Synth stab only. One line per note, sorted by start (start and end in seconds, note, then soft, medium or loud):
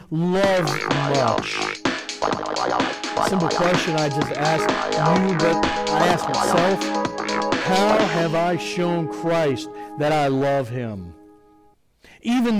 4.58 4.80 G#3 loud
4.58 4.80 D#4 medium
4.58 4.80 G#4 loud
5.06 5.27 G#3 medium
5.06 5.27 D#4 medium
5.06 5.27 B4 medium
5.40 5.73 G#3 medium
5.40 5.73 D#4 medium
5.40 5.73 B4 medium
5.76 5.98 G#3 loud
5.76 5.98 D#4 medium
5.76 5.98 B4 loud
6.47 6.69 G#3 loud
6.47 6.69 D#4 medium
6.47 6.69 G#4 loud
6.95 7.16 G#3 medium
6.95 7.16 D#4 medium
6.95 7.16 B4 medium
7.29 7.62 G#3 medium
7.29 7.62 D#4 medium
7.29 7.62 B4 medium
7.65 7.87 G#3 medium
7.65 7.87 D#4 medium
7.65 7.87 B4 loud
8.00 8.18 G#3 medium
8.00 8.18 D#4 medium
8.00 8.18 G#4 loud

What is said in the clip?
love much. A simple question I just ask you, but I ask myself how have I shown Christ that I love him? Even